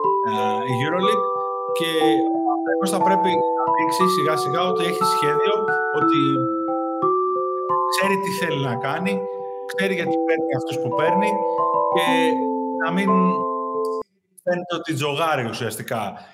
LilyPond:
\new Staff \with { instrumentName = "Celesta" } { \time 6/8 \key g \major \tempo 4. = 60 << { b''4. d'''4. | g''4. a''4 b''8 | d'''4. e'''4 fis'''8 | e'''4. d'''4 c'''8 |
b''2~ b''8 r8 | <b' g''>4~ <b' g''>16 <d'' b''>16 <c'' a''>8. <e'' c'''>16 <d'' b''>16 <b' g''>16 | <c'' a''>4. <e'' c'''>4. | } \\ { g'8 b'8 g''8 b'8 g''8 b'8 | e'8 e''8 b'8 e''8 b'8 e''8 | fis'8 fis''8 a'8 a''8 a'8 fis''8 | e'8 c''8 <c'' g''>8 fis'8 c''8 <c'' a''>8 |
g'8 b'8 g''8 b'8 g''8 b'8 | e'8 b'8 b'8 b'8 b'8 b'8 | c'8 a'8 c''8 a'8 c''8 a'8 | } >> }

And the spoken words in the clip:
ε, η EuroLeague και ο θα πρέπει να δείξει σιγά σιγά ότι έχει σχέδιο, ότι ξέρει τι θέλει να κάνει, ξέρει γιατί παίρνει αυτούς που παίρνει και να μην φαίνεται ότι τζογάρει ουσιαστικά